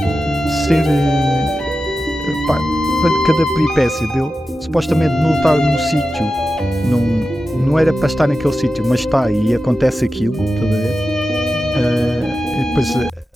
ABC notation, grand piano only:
X:1
M:3/4
L:1/16
Q:1/4=69
K:Cm
V:1 name="Grand piano"
D,, D, D G =B d B d B G D D, | E,, E, C G c G g c g c C E, | F,, C, D A c d c d G,, D, D F | C, G, C E G E C E C G C G, |
[K:G#m] G,, D B D B, D, D B, D B, A, B, |]